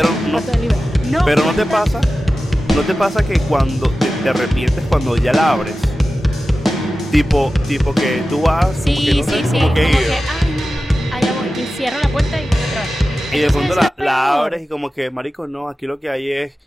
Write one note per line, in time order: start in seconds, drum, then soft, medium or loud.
0.04 snare loud
0.04 open hi-hat soft
0.38 open hi-hat soft
0.54 kick medium
0.70 kick loud
0.70 open hi-hat soft
0.95 kick medium
1.03 open hi-hat medium
1.20 kick medium
1.37 snare loud
1.37 open hi-hat medium
1.70 open hi-hat medium
1.86 kick medium
2.03 kick loud
2.03 open hi-hat soft
2.28 kick medium
2.37 open hi-hat medium
2.53 kick medium
2.69 snare loud
2.69 open hi-hat medium
3.02 open hi-hat soft
3.19 kick medium
3.35 kick loud
3.35 open hi-hat medium
3.60 kick medium
3.69 open hi-hat medium
3.85 kick medium
4.01 snare loud
4.01 open hi-hat medium
4.35 snare medium
4.51 kick medium
4.67 kick loud
4.67 open hi-hat medium
4.93 kick medium
5.01 open hi-hat medium
5.18 kick medium
5.34 snare loud
5.34 open hi-hat soft
5.67 open hi-hat soft
5.83 kick medium
6.00 kick loud
6.00 open hi-hat soft
6.25 kick medium
6.33 open hi-hat medium
6.49 kick medium
6.65 snare loud
6.65 open hi-hat medium
6.99 open hi-hat medium
7.15 kick medium
7.31 kick loud
7.31 open hi-hat medium
7.56 kick medium
7.64 open hi-hat medium
7.80 kick medium
7.97 snare loud
7.97 open hi-hat medium
8.29 open hi-hat soft
8.46 kick medium
8.61 kick loud
8.61 open hi-hat soft
8.87 kick medium
8.95 open hi-hat medium
9.11 kick medium
9.28 snare medium
9.44 high tom medium
9.60 mid tom medium
9.76 floor tom medium
9.93 kick loud
9.93 crash loud
9.93 china medium
10.26 china medium
10.42 kick medium
10.58 china medium
10.90 kick medium
10.90 china medium
11.22 snare loud
11.22 china medium
11.55 china medium
11.87 china medium
12.03 kick medium
12.19 kick medium
12.19 china medium
12.52 kick loud
12.52 crash loud
12.52 china medium
12.84 china medium
13.01 kick medium
13.17 china medium
13.49 kick medium
13.49 china medium
13.81 snare loud
13.81 china medium